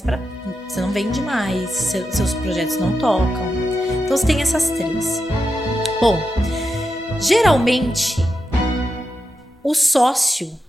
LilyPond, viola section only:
\new Staff \with { instrumentName = "Viola section" } { \time 6/8 \key b \mixolydian \tempo 4. = 57 << { b'2.~ | b'2. | b'2.~ | b'2~ b'8 r8 |
b'8 r2 r8 | } \\ { b8 r8 dis8 b8 fis8 dis8 | b8 r8 dis8 b8 fis8 dis8 | cis'8 r8 a8 cis'8 b8 a8 | b8 r8 e8 b8 gis8 e8 |
dis'8 r2 r8 | } >> }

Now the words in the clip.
para, você não vende mais, seu- seus projetos não tocam. Então você tem essas três. Bom, geralmente o sócio